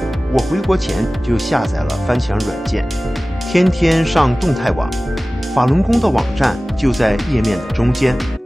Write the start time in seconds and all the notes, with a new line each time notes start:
Already playing: D4 G4 C5 D5 E5 G5
0.01 A1 C4 E4 G4 A4
0.13 D2, kick
0.39 A1, open hi-hat
0.52 A#3 D4 F4 G4
0.64 G1 A#3 F5 A5, kick
0.89 open hi-hat
1.02 F1 A#3 D4 F4 A4
1.14 kick
1.28 F2
1.39 open hi-hat
1.50 F5
1.65 kick
1.78 G2
1.90 open hi-hat
2.03 D2
2.15 kick
2.28 G2 A#3 D4 F4 A4
2.40 open hi-hat
2.65 G1 G5, kick
2.91 open hi-hat
3.04 F1 A#3 D4 F4 A4
3.16 kick, snare
3.29 F2
3.41 open hi-hat
3.66 G1 A#3 D4 F4 C5, kick
3.80 D2
3.92 open hi-hat
4.05 G1 A#3 D4 F4 A4
4.17 C2, kick, snare
4.42 G1, open hi-hat
4.55 A#3 D4 F4 G4
4.67 G1, kick
4.92 open hi-hat
5.05 F1 A#3 D4 F4 A4
5.17 kick, snare
5.31 F2
5.43 open hi-hat
5.68 G#3 C4 D#5, kick
5.82 F2
5.92 G#3 C4 D#4 F4 G4, open hi-hat
6.07 C2
6.18 kick, snare
6.29 D#5
6.44 F2, open hi-hat
6.69 F1, kick
6.88 A#4
6.94 open hi-hat
7.07 D#1 G#3 C4 D#4 G4
7.19 kick, snare
7.33 D#2
7.45 open hi-hat
7.69 F1 G#3 C4 D#4 A#4 F5, kick
7.83 C2
7.95 open hi-hat
8.08 F1 G#3 C4 D#4 G4
8.20 A#1, kick, snare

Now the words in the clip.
我回国前就下载了翻墙软件，天天上动态网。法轮功的网站就在页面的中间，